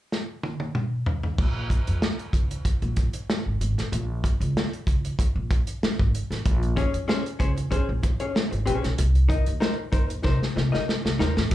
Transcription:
0.12 snare
0.43 high tom
0.60 high tom
0.75 mid tom
1.06 floor tom
1.23 floor tom
1.38 upright bass A#1, kick, crash
1.70 kick, closed hi-hat
1.87 upright bass F2, closed hi-hat
2.02 snare
2.19 closed hi-hat
2.33 upright bass C#2, kick, closed hi-hat
2.51 closed hi-hat
2.65 muted upright bass stroke, kick, closed hi-hat
2.82 upright bass A#1, closed hi-hat
2.96 kick, closed hi-hat
3.13 closed hi-hat
3.30 snare
3.46 upright bass G#1
3.61 upright bass G#1, closed hi-hat
3.78 upright bass A1, snare, closed hi-hat
3.92 upright bass A#1, closed hi-hat
4.24 kick, closed hi-hat
4.40 upright bass C#2, closed hi-hat
4.57 snare
4.73 closed hi-hat
4.87 upright bass C#2, kick, closed hi-hat
5.05 closed hi-hat
5.19 muted upright bass stroke, kick, closed hi-hat
5.35 upright bass A#1
5.50 kick, closed hi-hat
5.67 closed hi-hat
5.83 muted upright bass stroke, snare
5.99 upright bass G#1, kick
6.14 closed hi-hat
6.31 upright bass A1, snare, closed hi-hat
6.45 upright bass A#1, kick, closed hi-hat
6.63 closed hi-hat
6.76 hollow-body jazz guitar C#4 G#4 C#5, kick, closed hi-hat
6.93 upright bass F2, closed hi-hat
7.08 hollow-body jazz guitar C#4 G#4 C5, snare
7.25 muted hollow-body jazz guitar stroke, closed hi-hat
7.39 upright bass C#2, hollow-body jazz guitar C#4 G#4 C5, kick, closed hi-hat
7.57 muted hollow-body jazz guitar stroke, closed hi-hat
7.71 hollow-body jazz guitar C#4 G#4 C5, muted upright bass stroke, kick, closed hi-hat
7.89 upright bass A#1
8.03 muted hollow-body jazz guitar stroke, kick, closed hi-hat
8.20 hollow-body jazz guitar C#4 G#4 C#5, closed hi-hat
8.35 muted hollow-body jazz guitar stroke, snare
8.51 upright bass G#1, muted hollow-body jazz guitar stroke, closed hi-hat
8.66 upright bass A#1, hollow-body jazz guitar C#4 G#4 C5, closed hi-hat
8.82 upright bass B1, muted hollow-body jazz guitar stroke, snare, closed hi-hat
8.98 upright bass C2, closed hi-hat
9.15 closed hi-hat
9.29 hollow-body jazz guitar D#4 A#4 D#5, kick, closed hi-hat
9.46 upright bass D#2, closed hi-hat
9.60 hollow-body jazz guitar D#4 A#4 C5, snare
9.77 muted hollow-body jazz guitar stroke
9.92 upright bass D#2, hollow-body jazz guitar D#4 A#4 C5, kick, closed hi-hat
10.08 muted hollow-body jazz guitar stroke, closed hi-hat
10.23 upright bass C3, hollow-body jazz guitar D#4 A#4 C5, kick, snare
10.43 snare
10.56 upright bass C3, muted hollow-body jazz guitar stroke, snare
10.72 upright bass C2, hollow-body jazz guitar D#4 A#4 D#5, snare
10.87 muted hollow-body jazz guitar stroke, snare
11.05 upright bass C2, muted hollow-body jazz guitar stroke, snare
11.19 upright bass D#2, hollow-body jazz guitar D#4 A#4 C5, snare
11.36 upright bass A1, muted hollow-body jazz guitar stroke, snare
11.51 upright bass A#1, kick, crash

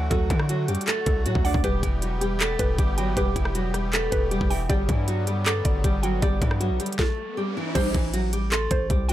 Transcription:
Already playing: accordion D3 F#3 A3 F#4, synth pluck F#5 A6
0.11 808-style bass D2, nylon-string guitar F#3 F#4, synth pluck A4, kick, closed hi-hat
0.30 808-style bass D3, nylon-string guitar E3 E4, kick, closed hi-hat
0.40 cross-stick
0.49 nylon-string guitar F#3 F#4, closed hi-hat
0.68 808-style bass F#2, nylon-string guitar G3 G4, closed hi-hat
0.75 closed hi-hat
0.81 closed hi-hat
0.87 nylon-string guitar A3 A4, synth pluck A6, clap, closed hi-hat
1.06 808-style bass C2, synth pluck A4, kick, closed hi-hat
1.26 808-style bass A2, nylon-string guitar F#3 F#4, closed hi-hat
1.35 808-style bass D2, kick
1.45 nylon-string guitar D4 D5, synth pluck F#5, open hi-hat
1.54 808-style bass D2, kick
1.64 808-style bass E1, accordion E3 G3 B3 G4, nylon-string guitar G3 G4, synth pluck B4, kick, closed hi-hat
1.83 808-style bass E1, nylon-string guitar E3 E4, kick, closed hi-hat
2.02 nylon-string guitar F#3 F#4, closed hi-hat
2.21 nylon-string guitar G3 G4, closed hi-hat
2.40 nylon-string guitar A3 A4, synth pluck B6, clap, closed hi-hat
2.59 808-style bass E1, synth pluck B4, kick, closed hi-hat
2.79 808-style bass G1, nylon-string guitar G3 G4, kick, closed hi-hat
2.98 nylon-string guitar F#3 F#4, synth pluck G5, closed hi-hat
3.17 808-style bass E1, nylon-string guitar G3 G4, synth pluck B4, kick, closed hi-hat
3.36 808-style bass E1, nylon-string guitar E3 E4, kick, closed hi-hat
3.45 cross-stick
3.55 nylon-string guitar F#3 F#4, closed hi-hat
3.74 nylon-string guitar G3 G4, cross-stick, closed hi-hat
3.93 nylon-string guitar A3 A4, synth pluck B6, clap, closed hi-hat
4.12 808-style bass E1, synth pluck B4, kick, closed hi-hat
4.31 nylon-string guitar G3 G4, closed hi-hat
4.41 808-style bass E1, kick
4.50 nylon-string guitar E3 E4, synth pluck G5, open hi-hat
4.69 808-style bass G1, accordion D3 F#3 G3, nylon-string guitar G3 G4, synth pluck D5, kick, closed hi-hat
4.89 808-style bass G2, nylon-string guitar E3 E4, kick, closed hi-hat
5.08 nylon-string guitar F#3 F#4, closed hi-hat
5.27 nylon-string guitar G3 G4, closed hi-hat
5.46 nylon-string guitar A3 A4, synth pluck D6, clap, closed hi-hat
5.65 808-style bass G1, synth pluck D5, kick, closed hi-hat
5.84 808-style bass G1, nylon-string guitar G3 G4, kick, closed hi-hat
6.03 nylon-string guitar F#3 F#4, synth pluck G5, closed hi-hat
6.22 808-style bass G1, nylon-string guitar G3 G4, synth pluck D5, kick, closed hi-hat, riser
6.42 808-style bass G2, nylon-string guitar E3 E4, kick, closed hi-hat
6.51 cross-stick
6.60 nylon-string guitar F#3 F#4, closed hi-hat
6.70 808-style bass B1
6.80 nylon-string guitar G3 G4, closed hi-hat
6.86 closed hi-hat
6.93 closed hi-hat
6.99 nylon-string guitar A3 A4, kick, snare
7.37 nylon-string guitar G3 G4
7.57 nylon-string guitar E3 E4
7.75 808-style bass A1, nylon-string guitar G3 G4, synth pluck C5, kick, closed hi-hat, crash
7.94 808-style bass A1, nylon-string guitar E3 E4, kick, closed hi-hat
8.14 nylon-string guitar F#3 F#4, closed hi-hat
8.33 nylon-string guitar G3 G4, closed hi-hat
8.52 nylon-string guitar A3 A4, synth pluck C6, clap, closed hi-hat
8.71 808-style bass A1, synth pluck C5, kick, closed hi-hat
8.90 808-style bass C2, nylon-string guitar G3 G4, kick, closed hi-hat
9.09 nylon-string guitar F#4, synth pluck G5, closed hi-hat

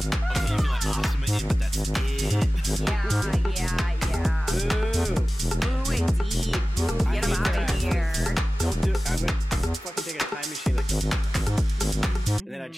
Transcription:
0.02 fm bass G#1, closed hi-hat, shaker
0.13 kick, clap, closed hi-hat, shaker
0.36 fm bass G#1, kick, clap, open hi-hat, shaker
0.47 fm bass G#2, closed hi-hat, shaker
0.58 kick, closed hi-hat, shaker
0.81 fm bass G#1, open hi-hat, shaker
0.93 fm bass G#1, closed hi-hat, shaker
1.04 kick, clap, closed hi-hat, shaker
1.27 fm bass G#2, open hi-hat, shaker
1.39 fm bass G#1, closed hi-hat, shaker
1.50 kick, closed hi-hat, shaker
1.62 open hi-hat
1.73 fm bass G#1, open hi-hat, shaker
1.85 fm bass G#1, closed hi-hat, shaker
1.96 kick, clap, closed hi-hat, shaker
2.08 shaker
2.19 fm bass G#1, open hi-hat, shaker
2.31 fm bass G#2, closed hi-hat, shaker
2.42 kick, closed hi-hat, shaker
2.65 fm bass G#1, open hi-hat, shaker
2.76 fm bass G#1, closed hi-hat, shaker
2.88 kick, clap, closed hi-hat, shaker
3.10 fm bass G#2, open hi-hat, shaker
3.22 fm bass G#1, closed hi-hat, shaker
3.33 kick, closed hi-hat, shaker
3.45 cross-stick
3.56 fm bass E1, open hi-hat, shaker
3.68 fm bass E1, closed hi-hat, shaker
3.79 kick, cross-stick, clap, closed hi-hat, shaker
4.02 fm bass E1, kick, clap, open hi-hat, shaker
4.14 fm bass E2, cross-stick, closed hi-hat, shaker
4.25 kick, closed hi-hat, shaker
4.48 fm bass E1, cross-stick, open hi-hat, shaker
4.60 fm bass E1, closed hi-hat, shaker
4.71 kick, clap, closed hi-hat, shaker
4.83 cross-stick
4.94 fm bass E2, open hi-hat, shaker
5.05 fm bass E1, closed hi-hat, shaker
5.17 kick, cross-stick, closed hi-hat, shaker
5.28 open hi-hat
5.40 fm bass E1, open hi-hat, shaker
5.51 fm bass E1, cross-stick, closed hi-hat, shaker
5.62 kick, clap, closed hi-hat, shaker
5.85 fm bass E1, open hi-hat, shaker
5.97 fm bass E2, closed hi-hat, shaker
6.08 kick, closed hi-hat, shaker
6.20 cross-stick
6.31 fm bass E1, open hi-hat, shaker
6.43 fm bass E1, closed hi-hat, shaker
6.54 kick, cross-stick, clap, closed hi-hat, shaker
6.77 fm bass E2, open hi-hat, shaker
6.89 fm bass E1, cross-stick, closed hi-hat, shaker
7.00 kick, closed hi-hat, shaker
7.23 fm bass E1, cross-stick, open hi-hat, shaker
7.34 fm bass E1, closed hi-hat, shaker
7.46 kick, clap, closed hi-hat, shaker
7.57 cross-stick
7.68 fm bass E1, kick, clap, open hi-hat, shaker
7.80 fm bass E2, closed hi-hat, shaker
7.91 kick, cross-stick, closed hi-hat, shaker
8.14 fm bass E1, open hi-hat, shaker
8.26 fm bass E1, cross-stick, closed hi-hat, shaker
8.37 kick, clap, closed hi-hat, shaker
8.60 fm bass E2, cross-stick, open hi-hat, shaker
8.72 fm bass E1, closed hi-hat, shaker
8.83 kick, closed hi-hat, shaker
8.95 cross-stick, open hi-hat
9.06 fm bass E1, open hi-hat, shaker
9.18 fm bass E1, closed hi-hat, shaker
9.29 kick, cross-stick, clap, closed hi-hat, shaker
9.40 shaker
9.52 fm bass E1, kick, clap, open hi-hat, shaker
9.63 fm bass E2, cross-stick, closed hi-hat, shaker
9.75 closed hi-hat, shaker
9.86 shaker
9.97 cross-stick, open hi-hat, shaker
10.09 closed hi-hat, shaker
10.20 clap, closed hi-hat, shaker
10.32 cross-stick
10.43 open hi-hat, shaker
10.55 open hi-hat, shaker
10.66 kick, closed hi-hat, ride, shaker
10.78 cross-stick, ride
10.89 fm bass G#1, open hi-hat, ride, shaker
11.01 fm bass G#1, closed hi-hat, ride, shaker
11.12 kick, cross-stick, clap, closed hi-hat, ride, shaker
11.24 ride
11.35 fm bass G#1, kick, clap, open hi-hat, ride, shaker
11.47 fm bass G#2, cross-stick, closed hi-hat, ride, shaker
11.58 kick, closed hi-hat, ride, shaker
11.70 ride
11.81 fm bass G#1, cross-stick, open hi-hat, ride, shaker
11.92 fm bass G#1, closed hi-hat, ride, shaker
12.04 kick, clap, closed hi-hat, ride, shaker
12.15 cross-stick, ride
12.26 fm bass G#2, open hi-hat, ride, shaker

